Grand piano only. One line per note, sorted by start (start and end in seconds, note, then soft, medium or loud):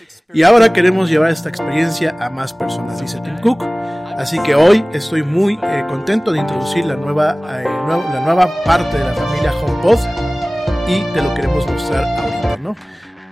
0.58 2.56 A#2 soft
0.58 2.56 F3 soft
0.58 1.46 D4 soft
0.58 1.46 F4 soft
0.58 1.46 A#4 soft
0.58 1.47 F5 medium
1.59 2.47 D4 medium
1.59 2.47 F4 medium
1.59 2.47 A#4 medium
1.59 2.47 F5 medium
2.60 4.33 A#2 soft
2.60 4.33 F3 soft
2.60 3.48 D4 medium
2.60 3.48 F4 medium
2.60 3.48 A#4 medium
2.60 3.48 F5 medium
3.60 4.36 D4 medium
3.60 4.36 F4 medium
3.60 4.36 A#4 medium
3.60 4.10 F5 medium
4.11 4.35 F5 medium
4.37 6.35 A2 medium
4.37 6.35 A3 soft
4.37 5.25 C4 medium
4.37 5.25 F4 medium
4.37 5.25 A4 medium
4.37 5.25 F5 medium
4.37 4.60 C6 medium
5.62 6.38 C4 medium
5.62 6.38 F4 medium
5.62 6.37 A4 medium
5.62 6.38 F5 medium
6.38 8.36 G2 medium
6.38 8.36 D3 medium
6.38 7.26 D4 medium
6.38 7.26 G4 medium
6.38 7.26 A4 medium
6.38 7.26 G5 medium
7.65 8.53 D4 medium
7.65 8.53 G4 medium
7.65 8.53 A4 medium
7.65 8.53 C5 medium
8.66 9.37 A#2 soft
8.66 9.38 F3 soft
8.66 9.10 D4 medium
8.66 9.10 F4 soft
8.66 9.10 A#4 soft
8.66 9.10 F5 medium
9.17 9.60 D4 medium
9.17 9.60 F4 soft
9.17 9.60 A#4 medium
9.17 9.60 C5 medium
9.68 10.11 D4 medium
9.68 10.11 F4 medium
9.68 10.11 A#4 medium
9.68 10.11 F5 medium
10.17 10.61 D4 medium
10.17 10.61 F4 medium
10.17 10.61 A#4 medium
10.17 10.61 F5 medium
10.67 11.39 A#2 soft
10.67 11.39 F3 soft
10.67 11.11 D4 medium
10.67 11.11 F4 soft
10.67 11.11 A#4 soft
10.67 11.12 C5 medium
11.18 11.62 D4 medium
11.18 11.62 F4 medium
11.18 11.62 A#4 medium
11.18 11.62 G5 medium
11.68 12.12 D4 medium
11.68 12.12 F4 medium
11.68 12.12 A#4 medium
11.68 12.12 F5 medium
12.18 12.43 D4 medium
12.18 12.42 F4 medium
12.18 12.44 A#4 soft
12.18 12.42 F5 medium
12.44 12.56 A2 medium
12.44 12.56 A3 medium
12.44 12.56 C4 medium
12.44 12.56 F4 medium
12.44 12.56 A4 medium
12.44 12.56 F5 medium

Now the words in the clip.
y ahora queremos llevar esta experiencia a más personas, dice Tim Cook. Así que hoy estoy muy contento de introducir la nueva, la nueva parte de la familia HomePod y te lo queremos mostrar ahorita, ¿no?